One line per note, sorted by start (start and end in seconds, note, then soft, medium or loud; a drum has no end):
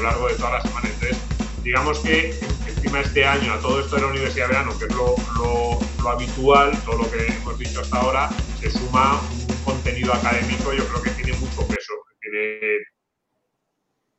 0.11 1.56 G#1 loud
0.11 kick loud
0.11 open hi-hat medium
0.29 open hi-hat medium
0.38 snare soft
0.65 snare loud
0.65 open hi-hat medium
0.83 snare loud
0.83 open hi-hat medium
1.02 kick medium
1.02 open hi-hat medium
1.12 snare medium
1.12 open hi-hat medium
1.31 kick medium
1.31 open hi-hat medium
1.39 snare loud
1.39 open hi-hat medium
1.58 1.74 G#1 loud
1.76 2.39 C#2 loud
1.76 open hi-hat medium
1.86 closed hi-hat soft
1.95 open hi-hat medium
2.04 snare medium
2.13 snare loud
2.13 open hi-hat medium
2.31 open hi-hat medium
2.41 snare soft
2.49 3.04 G#1 loud
2.49 kick loud
2.49 open hi-hat medium
2.60 snare soft
2.69 open hi-hat medium
2.77 kick medium
2.86 snare loud
2.86 open hi-hat medium
3.05 4.51 D#2 loud
3.05 kick loud
3.05 open hi-hat medium
3.23 open hi-hat medium
3.33 snare soft
3.42 snare medium
3.42 open hi-hat medium
3.61 open hi-hat medium
3.69 snare loud
3.69 open hi-hat medium
3.88 open hi-hat medium
3.97 snare loud
3.97 open hi-hat medium
4.16 open hi-hat medium
4.25 snare soft
4.34 open hi-hat medium
4.44 closed hi-hat soft
4.52 4.69 D#2 loud
4.52 snare loud
4.52 open hi-hat medium
4.70 5.34 G#1 loud
4.70 open hi-hat medium
4.80 closed hi-hat soft
4.90 snare medium
4.90 open hi-hat medium
5.07 kick medium
5.07 open hi-hat medium
5.16 snare loud
5.16 open hi-hat medium
5.36 kick medium
5.36 open hi-hat medium
5.44 5.98 C#2 medium
5.44 kick loud
5.44 open hi-hat medium
5.54 snare soft
5.64 open hi-hat medium
5.72 kick loud
5.80 snare loud
5.80 open hi-hat medium
5.99 7.45 G#1 loud
5.99 kick medium
5.99 open hi-hat medium
6.19 open hi-hat medium
6.27 snare soft
6.54 snare loud
6.54 open hi-hat medium
6.73 snare loud
6.73 open hi-hat medium
6.91 kick medium
6.91 open hi-hat medium
7.01 snare loud
7.01 open hi-hat medium
7.19 kick medium
7.19 open hi-hat medium
7.28 snare loud
7.28 open hi-hat medium
7.47 7.63 G#1 loud
7.65 8.28 C#2 loud
7.65 open hi-hat medium
7.74 closed hi-hat soft
7.83 open hi-hat medium
7.93 snare medium
8.02 snare loud
8.02 open hi-hat medium
8.20 open hi-hat medium
8.30 snare medium
8.39 8.93 G#1 loud
8.39 kick loud
8.39 open hi-hat medium
8.48 snare soft
8.57 open hi-hat medium
8.66 kick medium
8.75 snare loud
8.75 open hi-hat medium
8.94 10.40 D#2 loud
8.94 snare loud
8.94 open hi-hat medium
9.03 snare loud
9.03 open hi-hat medium
9.12 snare loud
9.12 open hi-hat medium
9.21 snare soft
9.31 open hi-hat medium
9.40 closed hi-hat soft
9.49 snare loud
9.49 open hi-hat medium
9.67 snare loud
9.67 open hi-hat medium
9.85 kick medium
9.85 open hi-hat medium
10.03 snare medium
10.03 open hi-hat medium
10.13 snare loud
10.13 open hi-hat medium
10.22 snare loud
10.22 open hi-hat medium
10.32 snare loud
10.32 open hi-hat medium
10.41 10.58 D#2 loud
10.41 snare loud
10.41 open hi-hat medium
10.51 snare loud
10.51 open hi-hat medium
10.59 10.80 G#1 loud
10.59 snare loud
10.59 open hi-hat medium
10.78 11.16 B1 medium
10.78 snare loud
10.78 open hi-hat medium
10.95 kick medium
10.95 open hi-hat medium
11.06 snare loud
11.06 open hi-hat medium
11.15 11.31 D#1 medium
11.24 kick medium
11.24 open hi-hat medium
11.33 11.76 C#2 loud
11.33 kick loud
11.33 open hi-hat medium
11.43 snare soft
11.51 open hi-hat medium
11.61 kick medium
11.70 snare loud
11.70 open hi-hat medium